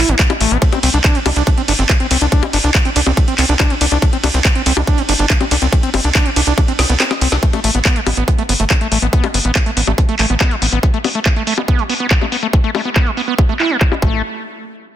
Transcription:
0.00 E4
0.09 A1 A3, closed hi-hat
0.19 G3, kick, clap, closed hi-hat
0.30 E4, closed hi-hat, high bongo
0.41 A1 A3, open hi-hat
0.51 A1 C4, closed hi-hat
0.62 C4, kick, closed hi-hat, ride
0.72 C4, closed hi-hat, high bongo
0.83 C2 C4, open hi-hat, ride
0.94 C2 D4, closed hi-hat
1.04 D4, kick, clap, closed hi-hat, ride
1.15 B3, closed hi-hat
1.26 C2 D4, open hi-hat, ride, high bongo
1.36 C2 D4, closed hi-hat
1.47 D4, kick, closed hi-hat, ride
1.58 C4, closed hi-hat
1.68 G1 D4, open hi-hat, ride
1.79 G1 C4, closed hi-hat
1.89 C4, kick, clap, closed hi-hat, ride, high bongo
2.00 C4, closed hi-hat
2.11 C2 C4, open hi-hat, ride
2.21 C2 D4, closed hi-hat
2.32 D4, kick, closed hi-hat, ride
2.43 B3, closed hi-hat, high bongo
2.53 G1 D4, open hi-hat, ride
2.64 C2 D4, closed hi-hat
2.75 D4, kick, clap, closed hi-hat, ride
2.85 C4, closed hi-hat
2.96 C2 D4, open hi-hat, ride
3.07 C2 C4, closed hi-hat, high bongo
3.17 C4, kick, closed hi-hat, ride
3.28 C4, closed hi-hat
3.38 C2 C4, clap, open hi-hat, ride
3.49 C2 D4, closed hi-hat
3.60 D4, kick, clap, closed hi-hat, ride, high bongo
3.70 B3, closed hi-hat
3.81 C2 D4, open hi-hat, ride
3.92 C2 D4, closed hi-hat
4.02 D4, kick, closed hi-hat, ride
4.13 C4, closed hi-hat
4.24 C2 D4, open hi-hat, ride, high bongo
4.34 C2 C4, closed hi-hat
4.45 C4, kick, clap, closed hi-hat, ride
4.55 C4, closed hi-hat
4.66 C2 C4, open hi-hat, ride
4.77 C2 D4, high bongo
4.87 D4, kick, closed hi-hat, ride
4.98 B3, closed hi-hat
5.09 G1 D4, open hi-hat, ride
5.19 G1 D4, closed hi-hat
5.30 D4, kick, clap, closed hi-hat, ride
5.41 C4, closed hi-hat, high bongo
5.51 C2 D4, open hi-hat, ride
5.62 C2 C4, closed hi-hat
5.72 C4, kick, closed hi-hat, ride
5.83 C4, closed hi-hat
5.94 G1 C4, open hi-hat, ride, high bongo
6.04 C2 D4, closed hi-hat
6.15 D4, kick, clap, closed hi-hat, ride
6.26 B3, closed hi-hat
6.36 C2 D4, open hi-hat, ride
6.47 C2 D4, closed hi-hat
6.58 D4, kick, closed hi-hat, ride, high bongo
6.68 C4, closed hi-hat
6.79 C2 C4, snare, open hi-hat, ride
6.90 C2 B3, closed hi-hat
7.00 C4, snare, clap, closed hi-hat, ride
7.11 C4, snare, closed hi-hat, high bongo
7.21 C2 C4, open hi-hat, ride
7.32 C2 D4, snare, closed hi-hat
7.43 A3, kick, closed hi-hat
7.53 A3, closed hi-hat, high bongo
7.64 A1 A3, open hi-hat
7.75 A1 B3, closed hi-hat
7.85 B3, kick, clap, closed hi-hat
7.96 G3, closed hi-hat
8.07 A1 B3, open hi-hat, high bongo
8.17 A1 B3, closed hi-hat
8.28 B3, kick, closed hi-hat
8.38 A3, closed hi-hat
8.49 G1 B3, open hi-hat
8.60 G1 A3, closed hi-hat
8.70 A3, kick, clap, closed hi-hat, high bongo
8.81 A3, closed hi-hat
8.92 A1 A3, open hi-hat
9.02 A1 B3, closed hi-hat
9.13 B3, kick, closed hi-hat
9.24 G3, closed hi-hat, high bongo
9.34 G1 B3, open hi-hat
9.45 A1 B3, closed hi-hat
9.55 B3, kick, clap, closed hi-hat
9.66 A3, closed hi-hat
9.77 A1 B3, open hi-hat
9.87 A1 A3, high bongo
9.98 A3, kick, closed hi-hat
10.09 A3, closed hi-hat
10.19 A1 A3, clap, open hi-hat
10.30 A1 B3, closed hi-hat
10.41 B3, kick, clap, closed hi-hat, high bongo
10.51 G3, closed hi-hat
10.62 A1 B3, open hi-hat
10.72 A1 B3, closed hi-hat
10.83 B3, kick, closed hi-hat
10.94 A3, closed hi-hat
11.04 B3, open hi-hat, high bongo
11.15 A3, closed hi-hat
11.26 A3, kick, clap, closed hi-hat
11.36 A3, closed hi-hat
11.47 A3, open hi-hat
11.58 B3, high bongo
11.68 B3, kick, closed hi-hat
11.79 G3, closed hi-hat
11.90 B3, open hi-hat
12.00 B3, closed hi-hat
12.11 B3, kick, clap, closed hi-hat
12.21 A3, closed hi-hat, high bongo
12.32 B3, open hi-hat
12.43 A3, closed hi-hat
12.53 A3, kick, closed hi-hat
12.64 A3, closed hi-hat
12.75 A3, open hi-hat, high bongo
12.85 B3, closed hi-hat
12.96 B3, kick, clap, closed hi-hat
13.07 G3, closed hi-hat
13.17 B3, open hi-hat
13.28 B3, closed hi-hat
13.38 B3, kick, closed hi-hat, high bongo
13.49 A3, closed hi-hat
13.60 E4, clap, open hi-hat
13.70 A3
13.81 G3, kick, clap, closed hi-hat
13.92 E4, closed hi-hat, high bongo
14.02 A1 A3, kick

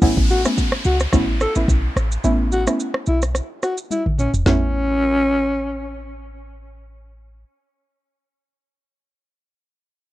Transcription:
0.02 A1 A3 B3 C#4 E4, kick, downlifter, shaker
0.17 kick
0.30 F#4, shaker
0.45 A3 B3 C#4 E4, cross-stick, shaker
0.58 kick, shaker
0.72 cross-stick
0.84 C#2 F#4, shaker
1.00 cross-stick, shaker
1.13 A1 A3 B3 C#4 E4, kick, cross-stick, shaker
1.41 A4, cross-stick, shaker
1.55 A1 A3 B3 C#4 E4, shaker
1.68 B1, kick, shaker
1.96 A1, cross-stick, shaker
2.12 shaker
2.24 A1 A3 B3 C#4 E4, shaker
2.52 F#4, shaker
2.67 A3 B3 C#4 E4, cross-stick, shaker
2.80 shaker
2.94 cross-stick
3.06 B1 E4, shaker
3.22 cross-stick, shaker
3.35 cross-stick, shaker
3.63 F#4, cross-stick, shaker
3.78 shaker
3.91 E4, high tom, shaker
4.06 A1, mid tom
4.18 C#4, mid tom, shaker
4.34 E1, floor tom, shaker
4.46 A1 A3 B3 C#4 E4, snare, floor tom

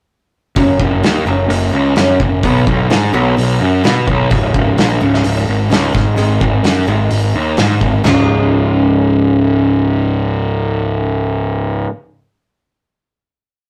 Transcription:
0.56 F#1 F#2 C#3 F#3, kick, open hi-hat
0.79 F#1 F#2 C#3, kick
1.03 D#2 F#2 C#3, snare, open hi-hat
1.25 F#1 F#2 C#3 F#3
1.49 F#1 F#2 C#3, open hi-hat
1.73 C#2 F#2 C#3
1.96 F#2 C#3 F#3, snare, open hi-hat
2.20 F#1 F#2 C#3, kick
2.43 B1 B2 F#3 B3, kick, open hi-hat
2.67 B1 B2 F#3, kick
2.90 G#2 B2 F#3, snare, open hi-hat
3.13 B1 B2 F#3 B3
3.37 B1 B2 F#3, open hi-hat
3.59 F#2 B2 F#3
3.83 B2 F#3 B3, snare, open hi-hat
4.07 B1 B2 F#3, kick
4.30 C#1 C#2 G#2 C#3, kick, open hi-hat
4.54 C#1 C#2 G#2, kick
4.77 A#1 C#2 G#2, snare, open hi-hat
5.00 C#1 C#2 G#2 C#3
5.14 snare
5.23 C#1 C#2 G#2, open hi-hat
5.48 G#1 C#2 G#2
5.70 C#2 G#2 C#3, snare, open hi-hat
5.93 G#1 G#2 D#3 G#3, kick, snare
6.16 G#1 G#2 D#3 G#3, open hi-hat
6.40 G#1 G#2 D#3, kick
6.63 F#2 G#2 D#3, snare, open hi-hat
6.87 G#1 G#2 D#3 G#3
7.11 G#1 G#2 D#3, open hi-hat
7.34 D#2 G#2 D#3
7.57 G#2 D#3 G#3, snare, open hi-hat
7.81 G#1 G#2 D#3, kick
8.04 C#1 C#2 G#2 C#3 G#3 F4, snare, floor tom, splash

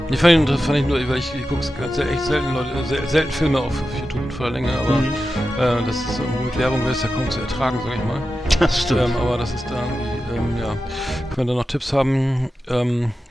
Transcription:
Already playing: G#1 D#3 D#4 D#5
0.11 G#1 G#2 B3
0.35 G#1 G#2 G#3 B3 B4 B5, taiko
0.60 G#3, taiko low-mid
0.82 C#2 C#3 C#4 C#5 C#6, taiko
1.08 C#3, taiko low-mid
1.32 C#2
1.55 C#2 C#3, taiko
1.77 C#2 C#3 C#4 F4 A#4 F5 F6, taiko low-mid
2.02 C#2 C#3 F3
2.26 C#2 C#3, taiko
2.50 C#3, taiko low-mid
2.73 C#2 C#3 C#4 C#5 C#6, taiko
2.98 C#3 G#4, taiko low-mid
3.22 C#2
3.45 C#2 C#3, taiko
3.68 C#2 C#3 G#3 C#4 G#4 G#5, taiko low-mid
3.92 C#2 C#3 F3, taiko low-mid
4.16 C#2 C#3, taiko low-mid
4.41 C#3 B4, taiko low
4.63 G#1 G#2 G#3 D#4 D#5 D#6, taiko
4.88 G#3 G#4, taiko low-mid
5.12 G#2
5.35 G#1 G#2 G#3 C#4 B4 C#5 C#6, taiko
5.59 G#1 G#2 B3 G#4 B4 B5, taiko low-mid
5.83 G#1 G#2 B3
6.07 G#1 G#2 G#3, taiko
6.31 G#3, taiko low-mid
6.54 G#1 G#2 G#3 D#4 D#5 D#6, taiko
6.79 G#3, taiko low-mid
7.03 G#2
7.25 G#1 G#2 G#3 C#4 C#5 C#6, taiko
7.49 G#1 G#2 B3 G#4 B4 B5, taiko low-mid
7.74 G#1 G#2 B3
7.96 G#1 G#2 D#3 G#3 D#4 A#4 D#5, taiko
8.22 G#3, taiko low-mid
8.45 C#2 C#3 F3 F4 F5, taiko
8.69 C#3, taiko low-mid
8.94 C#2
9.17 C#2 C#3, taiko
9.40 C#2 C#3 G#3 C#4 G#4 G#5, taiko low-mid
9.65 C#2 C#3 F3 G#3 F4
9.89 C#2 C#3, taiko
10.12 C#3, taiko low-mid
10.35 D#1 D#2 D#3 G3 G4 G5, taiko
10.60 D#3, taiko low-mid
10.85 D#2
11.07 D#2 D#3, taiko
11.31 D#4

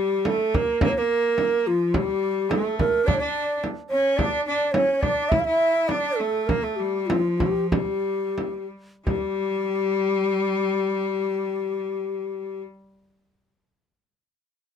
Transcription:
Already playing: G3 G4
0.25 A3 A4, frame drum
0.54 A#3 A#4, frame drum
0.81 A#3 A#4, frame drum
0.89 C#5
0.98 A#3 A#4
1.38 frame drum
1.66 F3 F4
1.94 G3 G4, frame drum
2.49 A3 A4, frame drum
2.79 A#4, frame drum
3.06 D4 D5, frame drum
3.14 C#5
3.20 D4 D5
3.64 frame drum
3.90 C#4 C#5
4.17 D4 D5, frame drum
4.46 D4 D5
4.72 C#4 C#5, frame drum
5.01 D4 D5, frame drum
5.29 E4 E5, frame drum
5.40 F5
5.44 E4 E5
5.88 D4 D5, frame drum
6.17 A3 A4
6.47 A#3 A#4, frame drum
6.62 A3 A4
6.76 G3 G4
7.07 F3 F4, frame drum
7.38 G4, frame drum
7.71 G3 G4, frame drum
8.38 frame drum
9.05 G3 G4, frame drum

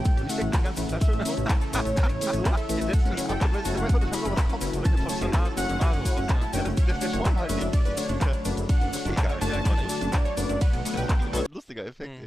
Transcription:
Already playing: C#3 E3 A3 C#4 E4 C#5 G5
0.05 A3, kick, closed hi-hat, ride, cabasa
0.17 A1 G4, closed hi-hat, cabasa
0.29 A3 C#4 E4 E5 F#5, open hi-hat, cabasa
0.41 A1 A3, closed hi-hat, cabasa
0.53 kick, clap, closed hi-hat, ride, cabasa
0.65 A3, closed hi-hat, cabasa
0.76 A1 A3 C#4 E4 B4, open hi-hat, cabasa
0.89 A1, closed hi-hat, cabasa
1.01 A3 E5, kick, closed hi-hat, ride, cabasa
1.12 A1 A3, closed hi-hat, cabasa
1.25 A3 C#4 E4 C#5, open hi-hat, cabasa
1.37 A1 A3, closed hi-hat, cabasa
1.49 A3, kick, clap, closed hi-hat, ride, cabasa
1.61 A4, cabasa
1.73 A1 A3 C#4 E4 C#5, open hi-hat, cabasa
1.85 A1 A3, closed hi-hat, cabasa
1.97 B4, kick, clap, closed hi-hat, ride, cabasa
2.09 A1 A3, closed hi-hat, cabasa
2.21 A3 C#4 E4 E5, open hi-hat, cabasa
2.33 A1 A3, closed hi-hat, cabasa
2.45 A3 E5, kick, clap, closed hi-hat, ride, cabasa
2.57 A4, closed hi-hat, cabasa
2.69 A1 A3 C#4 E4 B4, open hi-hat, cabasa
2.81 A1 A3, closed hi-hat, cabasa
2.93 C#3 F#3 A3 A4 F#5, kick, closed hi-hat, ride, cabasa
3.05 F#1 C#4, closed hi-hat, cabasa
3.17 A3 C#4 E4 F#4 C#5, open hi-hat, cabasa
3.29 F#1 A4 G5, closed hi-hat, cabasa
3.41 C#4 A5, kick, clap, closed hi-hat, ride, cabasa
3.53 C#4, cabasa
3.65 F#1 A3 E4 F#4 C#5, open hi-hat, cabasa
3.77 F#1 C#4 F#5, closed hi-hat, cabasa
3.89 C#4, kick, closed hi-hat, ride, cabasa
4.01 F#1 F#4, closed hi-hat, cabasa
4.13 A3 C#4 E4 F#4 E5 B5, open hi-hat, cabasa
4.25 F#1 C#4, closed hi-hat, cabasa
4.37 kick, clap, closed hi-hat, ride, cabasa
4.49 C#4, closed hi-hat, cabasa
4.61 F#1 A3 C#4 E4 F#4 B4, open hi-hat, cabasa
4.73 F#1, closed hi-hat, cabasa
4.85 C#4 A5, kick, closed hi-hat, ride, cabasa
4.97 F#1 C#4, closed hi-hat, cabasa
5.09 A3 E4 F#4 C#5, open hi-hat, cabasa
5.21 F#1 C#4, closed hi-hat, cabasa
5.33 C#4, kick, clap, closed hi-hat, ride, cabasa
5.45 A4, cabasa
5.57 F#1 A3 C#4 E4 F#4 C#5 F#5, open hi-hat, cabasa
5.69 F#1 C#4, closed hi-hat, cabasa
5.81 G4, kick, clap, closed hi-hat, ride, cabasa
5.93 F#1 C#4, closed hi-hat, cabasa
6.05 A3 E4 F#4 C#5, kick, open hi-hat, cabasa
6.17 F#1 C#4, closed hi-hat, cabasa
6.29 C#4 A5, kick, clap, closed hi-hat, ride, cabasa
6.41 E4, closed hi-hat, cabasa
6.53 F#1 A3 C#4 D4 F#4 C#5 G5, open hi-hat, cabasa
6.65 F#1 C#4, closed hi-hat, cabasa
6.77 D3 F#3 A3 C#5 F#5, kick, closed hi-hat, ride, cabasa
6.89 F#1 D4, closed hi-hat, cabasa
7.01 A3 D4 F#4 C#5, open hi-hat, cabasa
7.13 F#1 C#5, closed hi-hat, cabasa
7.25 D4 E5, kick, clap, closed hi-hat, ride, cabasa
7.37 D4, cabasa
7.49 F#1 A3 D4 F#4 B4 C#5, open hi-hat, cabasa
7.61 F#1 D4, closed hi-hat, cabasa
7.73 D4 D5, kick, closed hi-hat, ride, cabasa
7.85 F#1 B4, closed hi-hat, cabasa
7.97 A3 D4 F#4 C#5 D5, open hi-hat, cabasa
8.09 F#1 D4, closed hi-hat, cabasa
8.21 kick, clap, closed hi-hat, ride, cabasa
8.33 D4, closed hi-hat, cabasa
8.45 F#1 A3 D4 F#4 B4, open hi-hat, cabasa
8.57 F#1, closed hi-hat, cabasa
8.69 D4 F#5, kick, closed hi-hat, ride, cabasa
8.81 F#1 D4, closed hi-hat, cabasa
8.93 A3 D4 F#4 C#5, open hi-hat, cabasa
9.05 F#1 D4, closed hi-hat, cabasa
9.17 D4, kick, clap, closed hi-hat, ride, cabasa
9.29 C#5, cabasa
9.41 F#1 A3 D4 F#4 C#5 A5, open hi-hat, cabasa
9.53 F#1 D4, closed hi-hat, cabasa
9.65 D5, kick, clap, closed hi-hat, ride, cabasa
9.77 F#1 D4, closed hi-hat, cabasa
9.89 A3 D4 F#4 D5, open hi-hat, cabasa
10.01 F#1 D4, closed hi-hat, cabasa
10.12 D4 D5, kick, clap, closed hi-hat, ride, cabasa
10.25 C#5, closed hi-hat, cabasa
10.37 F#1 A3 D4 F#4 B4, open hi-hat, cabasa
10.49 F#1 D4, closed hi-hat, cabasa
10.61 B3 B4 F#5, kick, closed hi-hat, ride, cabasa
10.73 B1 B3, closed hi-hat, cabasa
10.85 F#3 A3 B3 D4 B4, open hi-hat, cabasa
10.97 B1 B4 G5, closed hi-hat, cabasa
11.09 B3, kick, clap, closed hi-hat, ride, cabasa
11.21 B3, cabasa
11.33 B1 A3 D4 F#4 A4 B4 C#5, open hi-hat, cabasa

